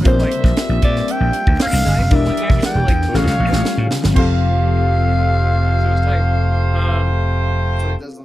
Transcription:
<<
  \new Staff \with { instrumentName = "Alto saxophone" } { \time 4/4 \key f \major \tempo 4 = 117 c''4 r8 d''8 g''4 f''4 | e''4 g''4 f''4. r8 | f''1~ | f''1 | }
  \new Staff \with { instrumentName = "Horn section" } { \time 4/4 \key f \major <g' c'' e''>2.~ <g' c'' e''>8 r8 | <g' bes' d''>4. r8 <f' g' cis''>4. r8 | <a g' c''>1~ | <a g' c''>1 | }
  \new Staff \with { instrumentName = "FM electric piano" } { \time 4/4 \key f \major <c' f' g' bes' des'' d''>1 | <d' e' g' bes' d''>2 <cis' f' g' a' f''>2 | <c' f' g' a' f''>1~ | <c' f' g' a' f''>1 | }
  \new Staff \with { instrumentName = "Analog synth pad" } { \time 4/4 \key f \major << { d'1~ | d'2 cis'2 | <f c' f' g' a'>1~ | <f c' f' g' a'>1 | } \\ { <g bes>1 | <e g>2 a2 | r1 | r1 | } >> }
  \new Staff \with { instrumentName = "Slap bass" } { \clef bass \time 4/4 \key f \major bes,,8 r16 bes,,16 r16 bes,,16 bes,8 r16 bes,,16 r16 d,16 r16 c,16 g,,16 f,,16 | e,,8 r16 e,,16 r16 e,,16 e,8 a,,16 cis,16 bes,,16 a,,16 r16 a,16 r16 g,,16 | f,,1~ | f,,1 | }
  \new DrumStaff \with { instrumentName = "Drums" } \drummode { \time 4/4 <hh bd>16 sn16 hh16 <bd sn>16 <hh sn>8 <hh bd>16 sn16 hh8 hh16 bd16 <hh sn>8 hho8 | <hh bd>16 sn16 hh16 <bd sn>16 <hh sn>8 <hh bd>16 sn16 sn16 sn8 sn16 sn8 sn16 sn16 | <cymc bd>4 r4 r4 r4 | r4 r4 r4 r4 | }
>>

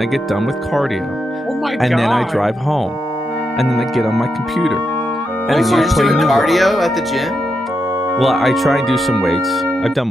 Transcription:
<<
  \new Staff \with { instrumentName = "Flute" } { \time 3/4 \key ees \major \tempo 4 = 75 ees''4 ees''4. g''8 | \key ees \minor bes''4. ces'''8 des'''4 | ees'''2 bes''8 ces'''8 | des'''4. ees'''8 f'''8 r8 | }
  \new Staff \with { instrumentName = "Clarinet" } { \time 3/4 \key ees \major f'8 r8 ees'4 r4 | \key ees \minor ges''2 bes''8 aes''8 | ges''4 ees''2 | ges''4 bes''4. r8 | }
  \new Staff \with { instrumentName = "Oboe" } { \time 3/4 \key ees \major g''2~ g''8 r8 | \key ees \minor r8 bes'4 bes'4 bes'8 | bes'8 bes'4 bes'4 bes'8 | r8 bes'4 bes'4 bes'8 | }
  \new Staff \with { instrumentName = "French horn" } { \time 3/4 \key ees \major g4 c'8 bes8 aes8 g8 | \key ees \minor r8 bes4 bes4 bes8 | bes8 bes4 bes4 bes8 | r8 des'4 des'4 des'8 | }
  \new Staff \with { instrumentName = "Bassoon" } { \clef bass \time 3/4 \key ees \major ees2~ ees8 r8 | \key ees \minor ees4 ees4 ees4 | ges,4 ges,4 ges,4 | ges,4 ges,4 ges,4 | }
>>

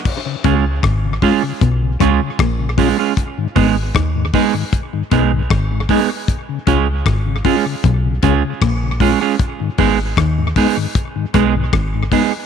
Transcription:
<<
  \new Staff \with { instrumentName = "Clean electric guitar" } { \time 4/4 \key cis \mixolydian \tempo 4 = 77 r8 <gis cis' eis' gis'>16 r8. <gis cis' eis' gis'>16 r8. <gis cis' eis' gis'>16 r8. <gis cis' eis' gis'>16 <gis cis' eis' gis'>16 | r8 <gis b dis' gis'>16 r8. <gis b dis' gis'>16 r8. <gis b dis' gis'>16 r8. <gis b dis' gis'>16 r16 | r8 <gis cis' eis' gis'>16 r8. <gis cis' eis' gis'>16 r8. <gis cis' eis' gis'>16 r8. <gis cis' eis' gis'>16 <gis cis' eis' gis'>16 | r8 <gis b dis' gis'>16 r8. <gis b dis' gis'>16 r8. <gis b dis' gis'>16 r8. <gis b dis' gis'>16 r16 | }
  \new Staff \with { instrumentName = "Tonewheel organ" } { \time 4/4 \key cis \mixolydian r8 <gis cis' eis'>8 r8 <gis cis' eis'>8 r8 <gis cis' eis'>8 r8 <gis cis' eis'>8 | r8 <gis b dis'>8 r8 <gis b dis'>8 r8 <gis b dis'>8 r8 <gis b dis'>8 | r8 <gis cis' eis'>8 r8 <gis cis' eis'>8 r8 <gis cis' eis'>8 r8 <gis cis' eis'>8 | r8 <gis b dis'>8 r8 <gis b dis'>8 r8 <gis b dis'>8 r8 <gis b dis'>8 | }
  \new Staff \with { instrumentName = "Tonewheel organ" } { \clef bass \time 4/4 \key cis \mixolydian r16 cis16 r8. cis16 r16 cis16 r16 cis16 r16 cis16 r16 cis16 r8 | r16 <gis, dis>16 r8. <gis, dis>16 r16 <gis, dis>16 r16 <gis, dis>16 r16 <gis, dis>16 r16 <gis, dis>16 r8 | r16 cis16 r8. cis16 r16 cis16 r16 cis16 r16 cis16 r16 cis16 r8 | r16 <gis, dis>16 r8. <gis, dis>16 r16 <gis, dis>16 r16 <gis, dis>16 r16 <gis, dis>16 r16 <gis, dis>16 r8 | }
  \new Staff \with { instrumentName = "Clean electric guitar" } { \clef bass \time 4/4 \key cis \mixolydian r8 cis8 gis,8 r8 b,8 cis16 r16 ais,8 r8 | r8 gis,8 dis8 r4 b,8 gis,8 r8 | r8 cis8 gis,8 r8 b,8 cis16 r16 ais,8 r8 | r8 gis,8 dis8 r4 b,8 gis,8 r8 | }
  \new Staff \with { instrumentName = "Fingered electric bass" } { \clef bass \time 4/4 \key cis \mixolydian r8 cis,8 gis,,8 r8 b,,8 cis,16 r16 ais,,8. r16 | r8 gis,,8 dis,8 r4 b,,8 gis,,8 r8 | r8 cis,8 gis,,8 r8 b,,8 cis,16 r16 ais,,8. r16 | r8 gis,,8 dis,8 r4 b,,8 gis,,8 r8 | }
  \new DrumStaff \with { instrumentName = "Drums" } \drummode { \time 4/4 <cymc bd>8 <hh bd>8 <bd ss>8 <hho bd>8 <hhp bd>8 <hh bd ss>8 <bd ss>8 <hho bd>8 | <hhp bd>8 <hho bd>8 <hhp bd ss>8 <hho bd>8 <hhp bd>8 <hh bd>8 <bd ss>8 <hho bd>8 | <hhp bd>8 <hh bd>8 <bd ss>8 <hho bd>8 <hhp bd>8 <hh bd>8 <bd ss>8 <hho bd>8 | <hhp bd>8 <hho bd>8 <hhp bd ss>8 <hho bd>8 <hhp bd>8 <hh bd ss>8 <bd ss>8 <hho bd>8 | }
>>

